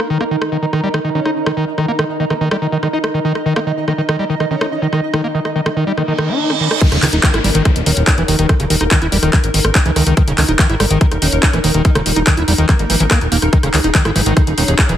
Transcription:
Already playing: D#4 A#4 A#5
0.10 D#3 D#5
0.21 A#3, cross-stick
0.31 D#3
0.42 cross-stick
0.52 D#3
0.62 D#3
0.73 D#3, cross-stick
0.83 G3
0.94 D#3, cross-stick
1.05 D#3
1.15 D#3 C#4
1.25 D#4, cross-stick
1.46 D#3, cross-stick
1.57 D#3
1.78 D#3, cross-stick
1.88 A#3
1.99 D#3, cross-stick
2.20 D#3
2.30 D#3 A#3, cross-stick
2.41 D#3 A#3
2.51 G3, cross-stick
2.62 D#3
2.72 D#3
2.83 D#3, cross-stick
2.93 D#4
3.04 cross-stick
3.14 D#3
3.25 D#3
3.35 cross-stick
3.46 D#3
3.56 A#3, cross-stick
3.67 D#3
3.88 D#3, cross-stick
3.98 D#3
4.09 D#3, cross-stick
4.19 G3
4.30 D#3
4.40 D#3, cross-stick
4.51 D#3 C#4
4.61 D#4, cross-stick
4.82 D#3
4.93 D#3, cross-stick
5.14 D#3 D#4, cross-stick
5.24 A#3
5.35 D#3
5.45 cross-stick
5.56 D#3
5.66 D#3, cross-stick
5.77 D#3
5.87 G3
5.98 D#3 A#3, cross-stick, reverse cymbal
6.08 D#3
6.18 D#3, cross-stick
6.29 D#4
6.50 A#3, cross-stick
6.60 D#3
6.71 cross-stick
6.81 D#3 D#4 A#4, kick, closed hi-hat, crash, downlifter
6.92 D#1 C#3, cross-stick, closed hi-hat
7.02 C#2 D#3, clap, open hi-hat
7.13 D#1 D#4, closed hi-hat
7.23 D#3, kick, clap, closed hi-hat
7.34 G#1 E4, cross-stick, closed hi-hat
7.44 G#1 G3, open hi-hat
7.55 G#1 D#3, closed hi-hat
7.65 D#3, kick, cross-stick, closed hi-hat
7.76 D#1, closed hi-hat
7.86 D#1 D#3 C#4, open hi-hat
7.97 D#1, closed hi-hat
8.07 kick, cross-stick, clap, closed hi-hat
8.18 D#1 E3, closed hi-hat
8.28 D#1 D#3, open hi-hat
8.39 D#1 D#3, closed hi-hat
8.49 D#3, kick, cross-stick, closed hi-hat
8.60 D#1 C#3, closed hi-hat
8.70 D#1 D#3, open hi-hat
8.81 D#1 D#4, cross-stick, closed hi-hat
8.91 D#3, kick, clap, closed hi-hat
9.02 D#1 A#3 E4, closed hi-hat
9.12 E1 G3 A#3, open hi-hat
9.23 D#1 D#3, cross-stick, closed hi-hat
9.33 D#3, kick, clap, closed hi-hat
9.44 G#1, closed hi-hat
9.54 G#1 D#3, open hi-hat
9.65 G#1, cross-stick, closed hi-hat
9.75 kick, clap, closed hi-hat
9.86 C#2 E3, closed hi-hat
9.96 C#2 D#3, cross-stick, open hi-hat
10.07 C#2 D#3, closed hi-hat
10.17 D#3, kick, closed hi-hat
10.28 D#1 C#3, closed hi-hat
10.38 C#2 D#3, cross-stick, clap, open hi-hat
10.49 D#1 D#4, closed hi-hat
10.59 D#3, kick, clap, closed hi-hat
10.70 G#1 E4, closed hi-hat
10.80 G#1 G3, cross-stick, open hi-hat
10.90 G#1 D#3, closed hi-hat
11.01 kick, closed hi-hat
11.12 D#1, cross-stick, closed hi-hat
11.22 D#1 D#3 C#4, open hi-hat
11.32 D#1, closed hi-hat
11.43 kick, clap, closed hi-hat
11.53 D#1 E3, cross-stick, closed hi-hat
11.64 D#1 D#3, open hi-hat
11.74 D#1 D#3, closed hi-hat
11.85 D#4, kick, closed hi-hat
11.95 D#1 C#3, cross-stick, closed hi-hat
12.06 D#1 D#3, open hi-hat
12.16 D#1 D#4, closed hi-hat
12.27 D#3, kick, cross-stick, clap, closed hi-hat
12.37 D#1 E4, closed hi-hat
12.48 E1 G3, open hi-hat
12.58 D#1 D#3, closed hi-hat
12.69 A#3, kick, cross-stick, clap, closed hi-hat
12.79 G#1, closed hi-hat
12.90 G#1 E3, open hi-hat
13.00 G#1 E3, closed hi-hat
13.11 A#3, kick, cross-stick, clap, closed hi-hat
13.21 D#1, closed hi-hat
13.32 D#1 A#3, open hi-hat
13.42 D#1, cross-stick, closed hi-hat
13.53 D#3 G#4, kick, closed hi-hat
13.63 D#1 C#3, cross-stick, closed hi-hat
13.74 C#2 D#3, clap, open hi-hat
13.84 D#1 D#4, closed hi-hat
13.95 D#3, kick, clap, closed hi-hat
14.05 G#1 E4, cross-stick, closed hi-hat
14.16 G#1 E3, open hi-hat
14.26 G#1 D#3, closed hi-hat
14.37 D#3, kick, cross-stick, closed hi-hat
14.47 D#1, closed hi-hat
14.58 D#1 D#3 C#4, open hi-hat
14.68 D#1, closed hi-hat
14.79 kick, cross-stick, clap, closed hi-hat
14.89 D#1 E3, closed hi-hat

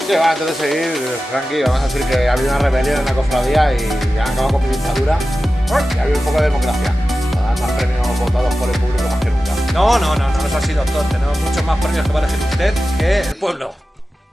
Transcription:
Already playing: B2 F#3 D4 F#4, riser
0.00 B2 F#3 B3 D4 F#4, snare, open hi-hat
0.12 B3 D4 F#4 D5 E5, snare
0.24 B3 D4 F#4 D5 F#5, kick, snare
0.36 snare
0.47 B2 F#3 B3 D4 F#4, snare, open hi-hat
0.59 B3 D4 F#4 D5 E5, snare
0.71 B2 F#3 B3 D4 F#4 D5 F#5, kick, snare, swell
0.83 snare
0.94 B2 F#3 B3 D4 F#4 D5 F#5, snare, open hi-hat
1.07 snare
1.19 B3 D4 F#4 D5 F#5
1.42 B3 D4 F#4 D5 F#5
1.66 E1 D3 G3 B3 E4 G4 D5 G5, kick, crash, shaker
1.90 open hi-hat, shaker
2.01 E1 B3 E4 G4 D5 F#5, shaker
2.13 E1 D5 G5, kick, clap, shaker
2.37 E1 B3 E4 G4 D5 A5, open hi-hat, shaker
2.49 shaker
2.60 E1 B3 E4 G4 D5 G5, kick, shaker
2.72 E1 B3 E4 G4 D5 G5
2.84 open hi-hat, shaker
2.96 E1 B3 E4 G4 D5 G5, shaker
3.08 E1 G5, kick, clap, shaker
3.31 E1 B3 E4 G4 D5 G5, open hi-hat, shaker
3.43 shaker
3.55 E1 B3 E4 G4 D5 G5, kick, shaker
3.78 open hi-hat, shaker
3.90 E1 B3 E4 G4 D5 F#5, shaker
4.02 E1 B3 E4 G4 D5 G5, kick, clap, shaker
4.26 E1 B3 E4 G4 D5 A5, open hi-hat, shaker
4.38 shaker
4.49 E1 B3 E4 G4 D5 G5, kick, shaker
4.61 E1 B3 E4 G4 D5 G5
4.73 open hi-hat, shaker
4.85 E1 B3 E4 G4 D5 G5, shaker
4.96 E2 B3 E4 G4 D5 G5, kick, clap, shaker
5.20 E1 B3 E4 G4 D5 G5, open hi-hat, shaker
5.32 shaker
5.44 B1 F#3 B3 D4 F#4 D5 F#5, kick, shaker
5.67 open hi-hat, shaker
5.79 B1 B3 D4 F#4 D5 E5, shaker
5.91 B1 B3 D4 F#4 F#5, kick, clap, shaker
6.15 B1 B3 D4 F#4 D5 A5, open hi-hat, shaker
6.27 shaker
6.38 B1 B3 D4 F#4 D5 F#5, kick, shaker
6.50 B1 B3 D4 F#4 D5 F#5
6.62 open hi-hat, shaker
6.74 B1 B3 D4 F#4 D5 F#5, shaker
6.86 B1 B3 D4 F#4 F#5, kick, clap, shaker
7.09 B1 B3 D4 F#4 D5 F#5, open hi-hat, shaker
7.21 shaker
7.33 B1 B3 D4 F#4 D5 F#5, kick, shaker
7.57 open hi-hat, shaker
7.68 B1 B3 D4 F#4 D5 E5, shaker
7.80 B1 B3 D4 F#5, kick, clap, shaker
8.04 B1 B3 D4 F#4 D5 A5, open hi-hat, shaker
8.16 shaker
8.27 B1 B3 D4 F#4 D5 F#5, kick, shaker
8.39 B1 B3 D4 F#4 D5 F#5
8.51 B1 B3 D4 F#4 D5 A5, open hi-hat, shaker
8.63 shaker
8.74 B1 B3 F#4 A5, kick, clap, shaker
8.98 B1 B3 D4 F#4 D5 E5, open hi-hat, shaker
9.10 shaker
9.21 C2 E3 G3 C4 E4 G4 E5 G5, kick, ride, shaker
9.45 open hi-hat, ride, shaker
9.57 C2 C4 E4 G4 E5 G5, shaker
9.69 C2 C4 G4 G5, kick, clap, ride, shaker
9.93 C2 C4 E4 G4 E5 A5, open hi-hat, ride, shaker
10.05 shaker
10.16 C2 C4 E4 G4 E5 G5, kick, ride, shaker
10.28 C2 C4 E4 G4 E5 G5
10.40 open hi-hat, ride, shaker
10.52 C2 C4 E4 G4 E5 G5, shaker
10.63 C2 C4 E4 G4 E5 G5, kick, clap, ride, shaker
10.87 C2 C4 E4 G4 E5 G5, open hi-hat, ride, shaker
10.99 shaker
11.11 C2 C4 E4 G4 E5 G5, kick, ride, shaker
11.34 open hi-hat, ride, shaker
11.46 C2 C4 E4 G4 E5 G5, shaker
11.58 C2 C4 E4 G4 E5 G5, kick, clap, ride, shaker
11.82 C2 C4 E4 G4 E5 A5, open hi-hat, ride, shaker
11.94 shaker
12.05 C2 C4 E4 G4 E5 G5, kick, ride, shaker
12.17 C2 C4 E4 G4 E5 G5
12.29 open hi-hat, ride, shaker
12.40 C2 C4 E4 G4 E5 G5, shaker
12.52 C2 C4 E4 G4, kick, clap, ride, shaker
12.76 C2 C4 E4 G4 E5 G5, open hi-hat, ride, shaker
12.88 shaker
13.00 G1 D3 B3 D4 G4 D5 G5, kick, ride, shaker
13.23 open hi-hat, ride, shaker

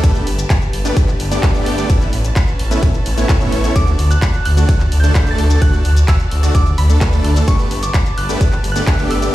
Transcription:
0.04 G1 A3 B3 D4 G4 B4 A5, kick, closed hi-hat, ride, shaker
0.15 closed hi-hat, shaker
0.27 G1, open hi-hat
0.39 closed hi-hat, shaker
0.50 G1, kick, clap, closed hi-hat, ride, shaker
0.62 closed hi-hat, shaker
0.73 G1, open hi-hat
0.85 A3 B3 D4 G4 B4, closed hi-hat, shaker
0.97 G1, kick, closed hi-hat, ride, shaker
1.08 clap, closed hi-hat, shaker
1.20 G1, open hi-hat
1.32 A3 B3 D4 G4 D5, closed hi-hat, shaker
1.43 G1 A3 B3 D4 G4, kick, clap, closed hi-hat, ride, shaker
1.55 A3 B3 D4 G4 D5, closed hi-hat, shaker
1.66 G1, open hi-hat
1.78 A3 B3 D4 G4 D5, closed hi-hat, shaker
1.90 A1 B3 C#4 E4 B4, kick, closed hi-hat, ride, shaker
2.01 closed hi-hat, shaker
2.13 A1, open hi-hat
2.25 closed hi-hat, shaker
2.36 A1, kick, clap, closed hi-hat, ride, shaker
2.48 closed hi-hat, shaker
2.59 A1, open hi-hat
2.71 A3 B3 C#4 E4 B4, closed hi-hat, shaker
2.83 A1, kick, closed hi-hat, ride, shaker
2.94 closed hi-hat, shaker
3.06 A1, open hi-hat
3.18 A3 B3 C#4 E4 C#5, closed hi-hat, shaker
3.29 A2 C#4 E4, kick, clap, closed hi-hat, ride, shaker
3.41 A3 B3 C#4 E4 C#5, closed hi-hat, shaker
3.52 A1, open hi-hat
3.64 A3 B3 C#4 E4 C#5, closed hi-hat, shaker
3.76 D2 A3 D4 F#4 D5 D6, kick, closed hi-hat, ride, shaker
3.87 closed hi-hat, shaker
3.99 D2, open hi-hat
4.11 F#6, closed hi-hat, shaker
4.22 D2, kick, clap, closed hi-hat, ride, shaker
4.34 closed hi-hat, shaker
4.45 D2 F#6, open hi-hat
4.57 A3 D4 F#4, closed hi-hat, shaker
4.69 D2, kick, closed hi-hat, ride, shaker
4.80 clap, closed hi-hat, shaker
4.92 D2, open hi-hat
5.00 A3 D4 A4 G6, closed hi-hat
5.04 shaker
5.15 D2 A3 D4 B4, kick, clap, closed hi-hat, ride, shaker
5.27 A3 D4 A4 A6, closed hi-hat, shaker
5.38 D2, open hi-hat
5.50 A3 D4 A4, closed hi-hat, shaker
5.62 D2 A3 D4 F#4 F#6, kick, closed hi-hat, ride, shaker
5.73 closed hi-hat, shaker
5.85 D2, open hi-hat
5.97 closed hi-hat, shaker
6.08 D2 E6, kick, clap, closed hi-hat, ride, shaker
6.20 closed hi-hat, shaker
6.31 D2, open hi-hat
6.43 A3 D4 F#4, closed hi-hat, shaker
6.55 D2 D6, kick, closed hi-hat, ride, shaker
6.66 closed hi-hat, shaker
6.78 D2 B5, open hi-hat
6.90 A3 D4 A4, closed hi-hat, shaker
7.01 D2 A3 D4 B4, kick, clap, closed hi-hat, ride, shaker
7.13 A3 D4 A4, closed hi-hat, shaker
7.24 D2, open hi-hat
7.36 A3 D4 A4, closed hi-hat, shaker
7.48 G1 A3 B3 D4 G4 B4 A5 C#6, kick, closed hi-hat, ride, shaker
7.59 closed hi-hat, shaker
7.71 G1, open hi-hat
7.83 D6, closed hi-hat, shaker
7.94 G1, kick, clap, closed hi-hat, ride, shaker
8.06 closed hi-hat, shaker
8.17 G1 F#6, open hi-hat
8.29 A3 B3 D4 G4 B4, closed hi-hat, shaker
8.41 G1, kick, closed hi-hat, ride, shaker
8.52 clap, closed hi-hat, shaker
8.64 G1, open hi-hat
8.72 A3 B3 D4 G4 D5 F#6, closed hi-hat
8.76 shaker
8.87 G1 A3 B3 D4 G4 E5, kick, clap, closed hi-hat, ride, shaker
8.99 A3 B3 D4 G4 D5, closed hi-hat, shaker
9.11 G1 E6, open hi-hat
9.22 A3 B3 D4 G4 D5, closed hi-hat, shaker

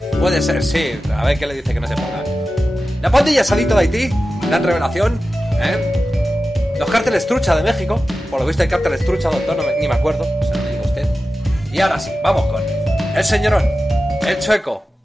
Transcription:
0.01 G4 C#5, closed hi-hat, shaker
0.12 D2 A3 D4 E4 F#4 C#5, kick, closed hi-hat, shaker
0.31 closed hi-hat, high conga, shaker
0.43 closed hi-hat, shaker
0.62 C#2, kick, closed hi-hat, shaker
0.74 snare, closed hi-hat, shaker
0.93 closed hi-hat, high conga, shaker
1.04 D2, kick, closed hi-hat, low conga, shaker
1.24 kick, closed hi-hat, shaker
1.35 closed hi-hat, high conga, shaker
1.54 closed hi-hat, shaker
1.65 D2, kick, closed hi-hat, low conga, shaker
1.84 D5 A5, closed hi-hat, high conga, shaker
1.96 C#5 F#5, snare, closed hi-hat, shaker
2.16 A4 D5, high conga, shaker
2.25 F#2, closed hi-hat, low conga, shaker
2.46 F#4 C#5, closed hi-hat, shaker
2.57 B1, kick, closed hi-hat, shaker
2.76 snare, closed hi-hat, shaker
2.88 closed hi-hat, shaker
3.07 A1, kick, closed hi-hat, shaker
3.19 snare, closed hi-hat, shaker
3.38 closed hi-hat, shaker
3.48 B1 B3 E4 F#4 G#4 D5, kick, closed hi-hat, low conga, shaker
3.68 kick, closed hi-hat, shaker
3.80 E2, kick, closed hi-hat, high conga, shaker
3.99 closed hi-hat, shaker
4.10 G#2 G#5, kick, closed hi-hat, low conga, shaker
4.29 closed hi-hat, high conga, shaker
4.40 E3 B3 E4 F#4 G#4 D5 F#5, snare, closed hi-hat, shaker
4.61 high conga, shaker
4.71 E2 E5, closed hi-hat, low conga, shaker
4.91 closed hi-hat, shaker
5.02 A1, kick, closed hi-hat, shaker
5.21 closed hi-hat, shaker
5.33 E5, closed hi-hat, shaker
5.52 D5, kick, closed hi-hat, shaker
5.63 C#5, snare, closed hi-hat, shaker
5.82 closed hi-hat, shaker
5.94 A1 B4, kick, closed hi-hat, low conga, shaker
6.13 D5, kick, closed hi-hat, shaker
6.24 closed hi-hat, shaker
6.44 closed hi-hat, shaker
6.55 F#1 C#5, kick, closed hi-hat, low conga, shaker
6.74 B4, closed hi-hat, high conga, shaker
6.86 A4, snare, closed hi-hat, shaker
7.05 C#5, closed hi-hat, high conga, shaker
7.15 closed hi-hat, low conga, shaker
7.36 C2, closed hi-hat, shaker
7.47 C#2, kick, closed hi-hat, shaker
7.66 closed hi-hat, shaker
7.78 closed hi-hat, shaker
7.96 kick, closed hi-hat, shaker
8.08 snare, closed hi-hat, shaker
8.27 closed hi-hat, shaker
8.38 C#2, closed hi-hat, low conga, shaker
8.58 kick, closed hi-hat, shaker
8.69 F#1 A#4, closed hi-hat, shaker
8.88 closed hi-hat, shaker
9.00 G1 B4, kick, closed hi-hat, low conga, shaker
9.19 closed hi-hat, high conga, shaker
9.31 C#5, snare, closed hi-hat, shaker
9.51 closed hi-hat, high conga, shaker
9.60 D5, closed hi-hat, low conga, shaker
9.81 A#1, closed hi-hat, shaker
9.92 B1, kick, closed hi-hat, shaker
10.11 closed hi-hat, shaker
10.23 closed hi-hat, shaker
10.42 kick, closed hi-hat, shaker
10.53 snare, closed hi-hat, shaker
10.72 closed hi-hat, shaker
10.83 B1, kick, closed hi-hat, low conga, shaker
11.03 kick, closed hi-hat, shaker
11.15 closed hi-hat, shaker
11.34 closed hi-hat, shaker
11.45 G#1, kick, closed hi-hat, low conga, shaker
11.65 closed hi-hat, high conga, shaker
11.76 E5, snare, closed hi-hat, shaker
11.96 closed hi-hat, high conga, shaker
12.05 D5, closed hi-hat, low conga, shaker
12.26 G1 C#5, closed hi-hat, shaker
12.37 G#1, kick, closed hi-hat, shaker
12.56 snare, closed hi-hat, shaker
12.68 D5, closed hi-hat, shaker
12.87 E5, kick, closed hi-hat, shaker
12.98 snare, closed hi-hat, shaker
13.17 closed hi-hat, shaker
13.28 G#1 F#5, kick, closed hi-hat, low conga, shaker
13.48 C#5, kick, closed hi-hat, shaker
13.59 C#2 D5, kick, closed hi-hat, shaker
13.78 closed hi-hat, shaker
13.90 F5, kick, closed hi-hat, shaker
14.10 C#5, closed hi-hat, high conga, shaker
14.21 snare, closed hi-hat, shaker
14.40 closed hi-hat, high conga, shaker

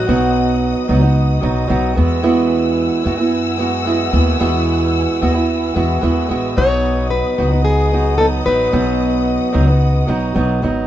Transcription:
Already playing: F#4 B4 D#5 F#5 D#6
0.07 B1 B2 F#3 B3 D#4 F#4
0.88 C#2 F#3 B3 D#4 F#4
1.01 B3 D#4 F#4
1.41 B1 F#3 B3 D#4 F#4
1.68 B1 F#3 B3 D#4 F#4
1.95 E2 G#3 B3 E4 F#4
1.99 F#5 G#5 E6
2.23 E3 G#3 B3 E4 F#4
3.04 F#2 G#3 B3 E4 F#4
3.17 B3 E4 F#4
3.57 G#3 B3 E4 F#4
3.85 G#3 B3 E4 F#4
4.12 D#2 G#3 B3 E4 F#4
4.39 E2 E3 G#3 B3 E4 F#4
5.20 D#2 G#3 B3 E4 F#4
5.34 B3 E4 F#4
5.74 E2 G#3 B3 E4 F#4
6.01 D#2 G#3 B3 E4 F#4
6.29 A1 G#3 B3 E4 F#4
6.56 B1 B2 F#3 B3 D#4 F#4 C#5 D#5 F#5 D#6
7.11 B4
7.37 C#2 F#3 B3 D#4 F#4
7.50 B3 D#4 F#4
7.65 G#4
7.92 F#3 B3 D#4 F#4
8.18 F#3 B3 D#4 F#4 A4
8.45 A1 F#3 B3 D#4 F#4 B4
8.72 B1 B2 F#3 B3 D#4 F#4
9.53 C#2 F#3 B3 D#4 F#4
9.67 B3 D#4 F#4
10.07 B1 F#3 B3 D#4 F#4
10.34 B1 F#3 B3 D#4 F#4
10.62 G#1 F#3 B3 D#4 F#4

